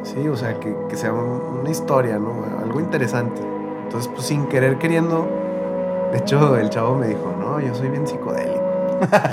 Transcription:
Already playing: synth drone G#1 G#2, synth texture B3 B4
0.06 bass clarinet E3
2.15 bass clarinet D#3
4.20 bass clarinet E3
5.21 bass clarinet F#3
6.25 bass clarinet G#3
6.74 bass clarinet E3
8.26 bass clarinet F#3

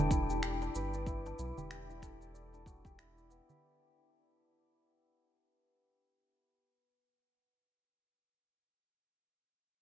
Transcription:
Already playing: sub bass E1, santur D4 E4 G4 A4 B4 D5, synth texture D4 D5
0.11 santur E4, kick, shaker
0.29 santur G4, shaker
0.43 santur G4, finger snap, shaker
0.62 santur D4, darbuka tek, shaker
0.75 sub bass G1, santur B4, shaker
0.94 santur D5, shaker
1.06 santur E4, kick, shaker
1.26 santur D4, darbuka tek, shaker
1.38 sub bass B1, santur E4, darbuka ka, shaker
1.57 sub bass E1, santur G4, darbuka dum, shaker
1.70 santur G4, finger snap, shaker
1.89 santur E4, shaker
2.02 santur A4, finger snap, kick, darbuka tek, shaker
2.21 santur D5, darbuka ka, shaker
2.34 santur D5, shaker
2.53 santur D4, darbuka ka, shaker
2.66 santur F#4, kick, darbuka tek, shaker
2.85 santur G4, kick, darbuka ka, shaker
2.98 santur E4, finger snap, shaker
3.17 santur D5, shaker
3.30 santur B3, darbuka ka, shaker
3.49 santur G4, darbuka tek, darbuka dum, shaker

